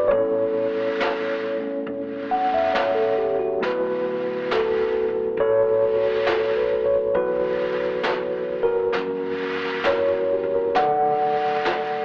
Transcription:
Already playing: tine electric piano D4 E4 F#4 B4 D5
0.08 upright bass A1, tine electric piano G3 B3 C#5
0.12 tine electric piano C#4 A4, brush sweep
0.18 tine electric piano E4
1.00 snare, hi-hat pedal
1.57 tine electric piano A3 C#4, muted upright bass stroke
1.87 upright bass E1, brush sweep
2.31 tine electric piano F#5
2.54 tine electric piano E5
2.74 upright bass D#2, tine electric piano C#5, snare, hi-hat pedal
2.95 tine electric piano A4
3.18 tine electric piano G4
3.39 tine electric piano F#4
3.60 upright bass D2, tine electric piano F#3 A3 B3 E4 F#4, brush sweep, snare
3.65 tine electric piano B4
4.51 tine electric piano F#4 A4, snare, hi-hat pedal
4.79 upright bass F#2
5.08 upright bass A2
5.37 upright bass A1, tine electric piano A4 C#5, brush sweep
5.96 tine electric piano F#4
6.27 tine electric piano A4, snare, hi-hat pedal
6.57 tine electric piano B4
6.85 tine electric piano C#5
7.14 upright bass D2, tine electric piano E3 F#3 B3 E4 F#4 B4, brush sweep
8.03 snare, hi-hat pedal
8.63 tine electric piano F#4 A#4
8.92 upright bass F#2, tine electric piano E3 G3 A#3 C#4, brush sweep, snare
9.84 tine electric piano E4 C#5, snare, hi-hat pedal
9.88 tine electric piano A#4
10.08 tine electric piano F#4
10.13 upright bass E2
10.32 tine electric piano G4
10.43 upright bass C2
10.55 tine electric piano A#4
10.74 upright bass B1, tine electric piano D3 F#3 A3 F#5, brush sweep, snare
10.78 tine electric piano C#3 A4 D5
11.65 snare, hi-hat pedal

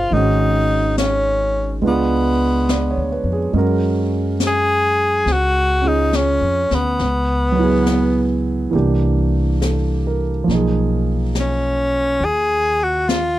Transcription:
Already playing: grand piano G#3 C#4 F4 G#4 A#4 C5, tenor saxophone F4
0.11 upright bass G#1, grand piano D#3 G#3 C#4, tenor saxophone D#4, brush sweep
0.16 grand piano F#4
0.98 tenor saxophone C#4, snare, hi-hat pedal
1.82 upright bass C#2, grand piano G#3 B3 D4, brush sweep
1.86 tenor saxophone B3, grand piano F4
2.69 grand piano D5, snare, hi-hat pedal
2.91 grand piano C#5
2.97 upright bass D2
3.12 grand piano B4
3.24 upright bass F2
3.33 grand piano G#4
3.53 upright bass F#2, grand piano G#3 C#4 F#4, brush sweep
3.58 grand piano A#4
4.40 snare, hi-hat pedal
4.47 tenor saxophone G#4
5.26 upright bass C#2, brush sweep, snare
5.32 tenor saxophone F#4
5.82 grand piano C#4 F4 G#4
5.88 tenor saxophone D#4
6.13 tenor saxophone C#4, snare, hi-hat pedal
6.41 upright bass F2
6.71 upright bass D2, snare
6.75 tenor saxophone B3
6.99 upright bass C#2, brush sweep, snare
7.52 grand piano F#3 B3
7.59 grand piano E4
7.63 grand piano G#4
7.86 snare, hi-hat pedal
8.71 upright bass C2, grand piano E3 A#3 D4, brush sweep
8.75 grand piano G4
9.61 grand piano A4, snare, hi-hat pedal
10.07 grand piano A#4
10.44 upright bass B1, grand piano F3 A#3
10.49 grand piano D#4, brush sweep, snare
10.55 grand piano G#4
11.35 snare, hi-hat pedal
11.40 tenor saxophone C#4
12.20 upright bass D#2, brush sweep
12.25 tenor saxophone G#4
12.83 tenor saxophone F#4
13.08 tenor saxophone F4, snare, hi-hat pedal

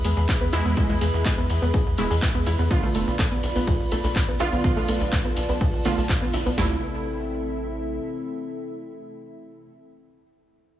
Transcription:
Already playing: synth stab B2 G#3 E4, analog synth pad G#4 B4 E5 B5
0.04 analog synth bass E2, synth arpeggio sound G#3 G#4, closed hi-hat, shekere
0.17 analog synth bass E2, synth arpeggio sound G#3 G#4, shekere
0.29 kick, clap, ride, shekere
0.41 analog synth bass E2, synth arpeggio sound B3 B4
0.53 analog synth bass E2, synth stab B2 G#3 E4, synth arpeggio sound E4 E5, closed hi-hat, shekere
0.65 analog synth bass E2, synth arpeggio sound B3 B4, shekere
0.77 synth stab B2 G#3 E4, kick, ride, shekere
0.89 analog synth bass E2, synth arpeggio sound G#3 G#4
1.01 analog synth bass E2, synth arpeggio sound G#3 G#4, closed hi-hat, shekere
1.14 analog synth bass E2, shekere
1.25 synth arpeggio sound G#3 G#4, kick, clap, ride, shekere
1.38 analog synth bass E2, synth arpeggio sound B3 B4
1.49 analog synth bass E2, closed hi-hat, shekere
1.62 analog synth bass E2, synth arpeggio sound B3 B4, shekere
1.73 synth arpeggio sound G#3 G#4, kick, ride, shekere
1.86 analog synth bass E2
1.98 analog synth bass E1, synth stab B2 G#3 E4, synth arpeggio sound G#3 G#4, closed hi-hat, shekere
2.10 analog synth bass E2, synth arpeggio sound G#3 G#4, shekere
2.22 kick, clap, ride, shekere
2.35 analog synth bass E2, synth arpeggio sound B3 B4
2.46 analog synth bass E2, synth arpeggio sound E4 E5, closed hi-hat, shekere
2.59 analog synth bass E2, synth arpeggio sound B3 B4, shekere
2.71 synth stab D3 B3 F4, analog synth pad F4 B4 D5 B5, kick, ride, shekere
2.83 analog synth bass B1, synth arpeggio sound A3 A4
2.94 analog synth bass F1, synth arpeggio sound A3 A4, closed hi-hat, shekere
3.07 analog synth bass B1, shekere
3.19 synth arpeggio sound A3 A4, kick, clap, ride, shekere
3.31 analog synth bass B1, synth arpeggio sound B3 B4
3.43 analog synth bass B1, closed hi-hat, shekere
3.56 analog synth bass B1, synth arpeggio sound B3 B4, shekere
3.67 synth arpeggio sound G#3 G#4, kick, ride, shekere
3.80 analog synth bass A1
3.91 analog synth bass B1, synth arpeggio sound A3 A4, closed hi-hat, shekere
4.04 analog synth bass B1, synth arpeggio sound A3 A4, shekere
4.16 kick, clap, ride
4.28 analog synth bass B1, synth arpeggio sound B3 B4
4.40 analog synth bass B1, synth stab D3 B3 F4, synth arpeggio sound E4 E5, closed hi-hat, shekere
4.52 analog synth bass B1, synth arpeggio sound B3 B4, shekere
4.64 synth stab D3 B3 F4, analog synth pad A5, kick, ride, shekere
4.77 analog synth bass B1, synth arpeggio sound A3 A4
4.88 analog synth bass B1, synth arpeggio sound A3 A4, closed hi-hat, shekere
5.00 analog synth bass B1, shekere
5.12 synth arpeggio sound A3 A4, kick, clap, ride, shekere
5.25 analog synth bass B1, synth arpeggio sound B3 B4
5.36 analog synth bass B1, closed hi-hat, shekere
5.49 analog synth bass B1, synth arpeggio sound B3 B4, shekere
5.60 synth arpeggio sound G#3 G#4, kick, ride, shekere
5.73 analog synth bass B1
5.85 analog synth bass B1, synth stab D3 B3 F4, synth arpeggio sound A3 A4, closed hi-hat, shekere
5.97 analog synth bass B1, synth arpeggio sound A3 A4, shekere
6.09 kick, clap, ride, shekere
6.22 analog synth bass B1, synth arpeggio sound B3 B4
6.33 analog synth bass B1, synth arpeggio sound E4 E5, closed hi-hat, shekere
6.46 analog synth bass B1, synth arpeggio sound B3 B4, shekere
6.58 analog synth bass A1, synth stab C3 A3 E4, synth arpeggio sound A3, analog synth pad C4 E4 A4 E5, snare, floor tom

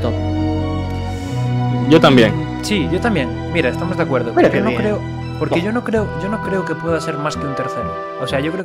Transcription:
Already playing: double bass section F#1, cello section F#2, harp F#2 E5, french horn section D#4, viola section A#4, violin section E5 F#5
0.16 violin section F#5
0.38 harp C#4, violin section A#5
0.60 violin section C#6
0.83 french horn section C#4, harp E4 A#4, violin section A#5
1.07 violin section F#5
1.30 double bass section B1, cello section B2, harp B2, french horn section B3, viola section B4, violin section D#5
1.55 violin section F#5
1.79 violin section B5
2.04 violin section D#6
2.27 harp D#4 F#4, french horn section D#4, violin section B5
2.54 violin section F#5
2.79 double bass section E1, cello section E2, harp E3, french horn section E4, violin section E5 G5
3.05 violin section G5
3.34 harp E4, violin section B5
3.60 violin section E6
3.87 harp B4, violin section B5
4.14 violin section G5
4.40 violin section E5, harp E5
4.68 violin section G5
4.94 harp G5, violin section B5
5.22 violin section E6
5.48 harp E5, violin section B5
5.74 violin section G5
5.96 double bass section E1, cello section E2, harp E3, violin section E4 G4 B4, viola section G4, oboe B4
6.42 cello section E2, harp E4, violin section E4 G4 B4
6.87 cello section E2, violin section E4 G4 B4, harp B4, oboe E5
7.34 cello section E2, violin section E4 G4 B4, oboe D5, harp E5
7.82 cello section E2, violin section E4 G4, harp G5
7.86 violin section B4
8.30 cello section E2, violin section E4 G4 B4, oboe C5, harp E5

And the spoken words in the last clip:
top. yo también. Mm, Sí, yo también. Mira, estamos de acuerdo. Mira yo no bien. creo, porque yo no creo, yo no creo que pueda ser más que un tercero. O sea, yo creo